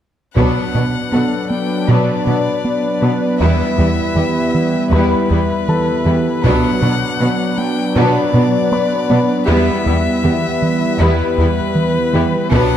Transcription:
0.36 B2 F#3 B3 D4 B4 F#5, taiko
0.74 B2 F#3 B3 D4
1.12 B2 F#3 B3 F#4 A4 A5
1.50 B3 G5
1.88 B2 F#3 B3 D4 B4 D5
2.26 B2 F#3 B3 D4
2.65 B3
3.02 B2 F#3 B3 D4
3.40 E2 G3 B3 E4 B4 E5
3.78 E2 G3 B3 E4
4.16 E2 E3 G3 B3 G4
4.55 E3
4.92 E2 G3 B3 E4 B4 B5
5.30 E2 G3 B3 E4
5.68 E3 A4 A5
6.06 E2 E3 G3 B3 E4
6.43 B2 F#3 B3 D4 B4 F#5, taiko
6.82 B2 F#3 B3 D4
7.20 B2 F#3 B3 F#4
7.57 B3 G5
7.96 B2 F#3 B3 D4 B4 D5
8.34 B2 F#3 B3 D4
8.72 B3 B4 B5
9.10 B2 F#3 B3 D4
9.47 E2 G3 B3 E4 B4 E5
9.86 E2 G3 B3 E4 E5
10.24 E2 E3 G3 B3 G4
10.62 E3
11.00 E2 G3 B3 E4 B4
11.38 E2 G3 B3 E4
11.75 E3
12.13 E2 E3 G3 B3 E4
12.52 B2 F#3 B3 D4 B4 F#5, taiko

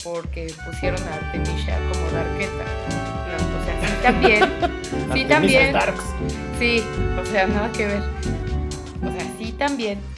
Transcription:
0.58 F#5
0.82 G1 D3 G3 A3 D4 G4 D5 G5
1.08 G4 D5 G5
1.34 D2 D3 G3 A3 D4 G4
1.46 A4 A5
1.73 F#4 A4 D5 F#5
2.10 G1 D3 G3 A3 D4 G4 G5
2.37 A4 A5
2.62 G4 C#5 E5 G5
2.86 A1 E3 G3 A3 C#4 E4
3.26 F#4 C#5 F#5
3.38 E1 E3 G3 A3 C#4 E4
3.65 E4 G4 C#5 E5
4.15 A1 E3 G3 A3 C#4 E4
4.67 F#4 F#5
4.91 D2 D3 F#3 A3 C4 D4 F#4 G4 C5 G5
5.18 G4 C5 G5
5.43 A1 D3 F#3 A3 C4 D4 F#4
5.55 A4 A5
5.81 F#4 F#5
6.08 G4 G5
6.19 D2 D3 F#3 A3 C4 D4 F#4
6.33 F#4 A4 C5 F#5
6.78 E1
6.84 F1
6.90 F#1
6.96 G1 G3 B3 F#4
7.46 D2 G3 B3 F#4
8.12 G4 G5
8.22 G1 D3 G3 A3 B3 C4 F#4 F#5
8.26 F#4
8.31 E4 E5
8.40 F#4 F#5
8.50 D2 C4 D4 F#4
9.01 G1 G3 B3 F#4 G4 G5

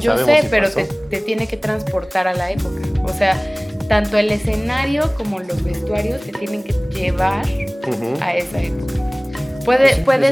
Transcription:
Already playing: D#5
0.35 C#5
0.73 A#4
1.10 G#4
1.47 C#5
2.51 G#3 C#4
2.57 D#2 D#4, kick, closed hi-hat, shaker
2.62 F#4 A#4
2.79 shaker
2.95 F#5, kick, closed hi-hat
3.18 closed hi-hat, shaker
3.33 D#5, cross-stick, closed hi-hat, shaker
3.55 shaker
3.69 D#5, closed hi-hat, shaker
3.92 kick, closed hi-hat, shaker
4.08 closed hi-hat, shaker
4.30 muted fingered electric bass stroke, cross-stick, shaker
4.45 D#2 C#5, kick, closed hi-hat, shaker
4.66 shaker
4.83 cross-stick, closed hi-hat, shaker
5.04 kick, shaker
5.19 closed hi-hat
5.43 shaker
5.51 G#3 D#4
5.57 C#2 E4, kick, closed hi-hat, shaker
5.62 F#4 B4
5.80 B4, shaker
5.95 C#2 D#5, closed hi-hat
6.18 closed hi-hat, shaker
6.33 C#5, cross-stick, closed hi-hat, shaker
6.55 shaker
6.69 B1 B4, kick, closed hi-hat, shaker
6.92 closed hi-hat, shaker
7.01 G#3 C#4
7.07 F#1 E4 A#4, kick, closed hi-hat, shaker
7.11 F#4 A#4
7.32 cross-stick, shaker
7.45 C#5, kick, closed hi-hat, shaker
7.65 shaker
7.82 cross-stick, closed hi-hat, shaker
8.05 shaker
8.19 closed hi-hat
8.43 shaker
8.51 G#3 C#4
8.57 B1 D#4, kick, closed hi-hat, shaker
8.62 F#4 B4
8.80 shaker
8.95 F#5, kick, closed hi-hat
9.18 closed hi-hat, shaker
9.33 D#5, cross-stick, closed hi-hat, shaker
9.55 shaker
9.69 D#5, closed hi-hat, shaker
9.92 kick, closed hi-hat, shaker

